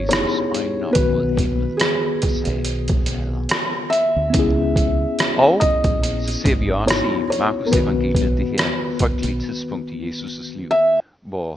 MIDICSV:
0, 0, Header, 1, 5, 480
1, 0, Start_track
1, 0, Key_signature, 4, "minor"
1, 0, Tempo, 845070
1, 545, Time_signature, 4, 2, 24, 8
1, 6250, End_track
2, 0, Start_track
2, 0, Title_t, "Felt piano"
2, 0, Program_c, 0, 0
2, 51, Note_on_c, 0, 73, 85
2, 527, Note_on_c, 0, 71, 94
2, 552, Note_off_c, 0, 73, 0
2, 1006, Note_on_c, 0, 68, 72
2, 1031, Note_off_c, 0, 71, 0
2, 2215, Note_on_c, 0, 76, 103
2, 2252, Note_off_c, 0, 68, 0
2, 3181, Note_on_c, 0, 75, 90
2, 3209, Note_off_c, 0, 76, 0
2, 3904, Note_on_c, 0, 73, 83
2, 3925, Note_off_c, 0, 75, 0
2, 4128, Note_off_c, 0, 73, 0
2, 4147, Note_on_c, 0, 73, 76
2, 4352, Note_on_c, 0, 70, 58
2, 4357, Note_off_c, 0, 73, 0
2, 4384, Note_on_c, 0, 71, 81
2, 4386, Note_off_c, 0, 70, 0
2, 5802, Note_off_c, 0, 71, 0
2, 6082, Note_on_c, 0, 76, 115
2, 6250, Note_off_c, 0, 76, 0
2, 6250, End_track
3, 0, Start_track
3, 0, Title_t, "Tine electric piano"
3, 0, Program_c, 1, 4
3, 0, Control_c, 1, 64, 127
3, 0, Note_on_c, 1, 68, 64
3, 52, Note_on_c, 1, 59, 43
3, 57, Note_off_c, 1, 68, 0
3, 62, Note_on_c, 1, 63, 42
3, 69, Note_on_c, 1, 64, 42
3, 79, Note_on_c, 1, 67, 38
3, 114, Note_off_c, 1, 67, 0
3, 116, Note_on_c, 1, 68, 47
3, 511, Note_off_c, 1, 59, 0
3, 518, Note_on_c, 1, 59, 59
3, 540, Note_on_c, 1, 51, 55
3, 544, Note_off_c, 1, 63, 0
3, 547, Note_off_c, 1, 64, 0
3, 554, Control_c, 1, 64, 0
3, 558, Note_on_c, 1, 66, 55
3, 571, Note_off_c, 1, 68, 0
3, 575, Note_on_c, 1, 71, 63
3, 668, Control_c, 1, 64, 127
3, 2429, Note_off_c, 1, 59, 0
3, 2440, Note_off_c, 1, 51, 0
3, 2441, Note_on_c, 1, 59, 61
3, 2449, Note_off_c, 1, 66, 0
3, 2457, Note_off_c, 1, 71, 0
3, 2460, Note_on_c, 1, 61, 54
3, 2472, Control_c, 1, 64, 0
3, 2475, Note_on_c, 1, 64, 52
3, 2495, Note_on_c, 1, 68, 63
3, 2556, Control_c, 1, 64, 127
3, 3871, Note_off_c, 1, 59, 0
3, 3880, Note_off_c, 1, 61, 0
3, 3888, Note_off_c, 1, 64, 0
3, 3896, Note_on_c, 1, 59, 43
3, 3897, Note_off_c, 1, 68, 0
3, 3905, Note_on_c, 1, 63, 41
3, 3915, Note_on_c, 1, 64, 41
3, 3925, Note_on_c, 1, 66, 49
3, 4356, Note_off_c, 1, 59, 0
3, 4363, Note_on_c, 1, 59, 62
3, 4381, Note_on_c, 1, 51, 50
3, 4385, Note_off_c, 1, 63, 0
3, 4390, Note_off_c, 1, 64, 0
3, 4391, Note_off_c, 1, 66, 0
3, 4392, Control_c, 1, 64, 0
3, 4398, Note_on_c, 1, 66, 53
3, 4419, Note_on_c, 1, 71, 65
3, 4487, Control_c, 1, 64, 127
3, 6250, Note_off_c, 1, 51, 0
3, 6250, Note_off_c, 1, 59, 0
3, 6250, Note_off_c, 1, 66, 0
3, 6250, Note_off_c, 1, 71, 0
3, 6250, End_track
4, 0, Start_track
4, 0, Title_t, "Fingered electric bass"
4, 0, Program_c, 2, 33
4, 0, Note_on_c, 2, 32, 80
4, 135, Note_off_c, 2, 32, 0
4, 545, Note_on_c, 2, 35, 110
4, 945, Note_off_c, 2, 35, 0
4, 1404, Note_on_c, 2, 35, 87
4, 1964, Note_off_c, 2, 35, 0
4, 2365, Note_on_c, 2, 38, 88
4, 2451, Note_off_c, 2, 38, 0
4, 2468, Note_on_c, 2, 37, 105
4, 2867, Note_off_c, 2, 37, 0
4, 3319, Note_on_c, 2, 34, 85
4, 3607, Note_off_c, 2, 34, 0
4, 3668, Note_on_c, 2, 32, 90
4, 3979, Note_off_c, 2, 32, 0
4, 4393, Note_on_c, 2, 35, 100
4, 4790, Note_off_c, 2, 35, 0
4, 5248, Note_on_c, 2, 35, 86
4, 5344, Note_off_c, 2, 35, 0
4, 6250, End_track
5, 0, Start_track
5, 0, Title_t, "Drums"
5, 61, Note_on_c, 9, 42, 81
5, 74, Note_on_c, 9, 37, 104
5, 118, Note_off_c, 9, 42, 0
5, 131, Note_off_c, 9, 37, 0
5, 309, Note_on_c, 9, 42, 59
5, 366, Note_off_c, 9, 42, 0
5, 540, Note_on_c, 9, 42, 89
5, 544, Note_on_c, 9, 36, 117
5, 597, Note_off_c, 9, 42, 0
5, 601, Note_off_c, 9, 36, 0
5, 780, Note_on_c, 9, 36, 91
5, 787, Note_on_c, 9, 42, 65
5, 837, Note_off_c, 9, 36, 0
5, 844, Note_off_c, 9, 42, 0
5, 1020, Note_on_c, 9, 42, 69
5, 1029, Note_on_c, 9, 37, 97
5, 1077, Note_off_c, 9, 42, 0
5, 1085, Note_off_c, 9, 37, 0
5, 1260, Note_on_c, 9, 42, 61
5, 1268, Note_on_c, 9, 36, 79
5, 1317, Note_off_c, 9, 42, 0
5, 1325, Note_off_c, 9, 36, 0
5, 1392, Note_on_c, 9, 42, 40
5, 1449, Note_off_c, 9, 42, 0
5, 1503, Note_on_c, 9, 42, 72
5, 1560, Note_off_c, 9, 42, 0
5, 1635, Note_on_c, 9, 42, 44
5, 1645, Note_on_c, 9, 36, 90
5, 1692, Note_off_c, 9, 42, 0
5, 1702, Note_off_c, 9, 36, 0
5, 1739, Note_on_c, 9, 42, 67
5, 1796, Note_off_c, 9, 42, 0
5, 1983, Note_on_c, 9, 42, 81
5, 1996, Note_on_c, 9, 37, 108
5, 2040, Note_off_c, 9, 42, 0
5, 2053, Note_off_c, 9, 37, 0
5, 2230, Note_on_c, 9, 42, 58
5, 2287, Note_off_c, 9, 42, 0
5, 2464, Note_on_c, 9, 42, 91
5, 2466, Note_on_c, 9, 36, 112
5, 2521, Note_off_c, 9, 42, 0
5, 2523, Note_off_c, 9, 36, 0
5, 2703, Note_on_c, 9, 36, 93
5, 2710, Note_on_c, 9, 42, 60
5, 2760, Note_off_c, 9, 36, 0
5, 2766, Note_off_c, 9, 42, 0
5, 2946, Note_on_c, 9, 42, 72
5, 2955, Note_on_c, 9, 37, 92
5, 3003, Note_off_c, 9, 42, 0
5, 3011, Note_off_c, 9, 37, 0
5, 3187, Note_on_c, 9, 42, 62
5, 3192, Note_on_c, 9, 36, 82
5, 3244, Note_off_c, 9, 42, 0
5, 3249, Note_off_c, 9, 36, 0
5, 3317, Note_on_c, 9, 42, 40
5, 3319, Note_on_c, 9, 36, 92
5, 3374, Note_off_c, 9, 42, 0
5, 3376, Note_off_c, 9, 36, 0
5, 3428, Note_on_c, 9, 42, 71
5, 3484, Note_off_c, 9, 42, 0
5, 3565, Note_on_c, 9, 42, 43
5, 3622, Note_off_c, 9, 42, 0
5, 3665, Note_on_c, 9, 36, 97
5, 3667, Note_on_c, 9, 42, 67
5, 3722, Note_off_c, 9, 36, 0
5, 3724, Note_off_c, 9, 42, 0
5, 3909, Note_on_c, 9, 42, 83
5, 3922, Note_on_c, 9, 37, 114
5, 3966, Note_off_c, 9, 42, 0
5, 3979, Note_off_c, 9, 37, 0
5, 4159, Note_on_c, 9, 42, 59
5, 4215, Note_off_c, 9, 42, 0
5, 4389, Note_on_c, 9, 42, 95
5, 4391, Note_on_c, 9, 36, 120
5, 4446, Note_off_c, 9, 42, 0
5, 4448, Note_off_c, 9, 36, 0
5, 4627, Note_on_c, 9, 36, 92
5, 4636, Note_on_c, 9, 42, 63
5, 4684, Note_off_c, 9, 36, 0
5, 4693, Note_off_c, 9, 42, 0
5, 4872, Note_on_c, 9, 42, 73
5, 4881, Note_on_c, 9, 37, 101
5, 4929, Note_off_c, 9, 42, 0
5, 4937, Note_off_c, 9, 37, 0
5, 5108, Note_on_c, 9, 42, 58
5, 5115, Note_on_c, 9, 36, 83
5, 5165, Note_off_c, 9, 42, 0
5, 5171, Note_off_c, 9, 36, 0
5, 5243, Note_on_c, 9, 42, 42
5, 5299, Note_off_c, 9, 42, 0
5, 6250, End_track
0, 0, End_of_file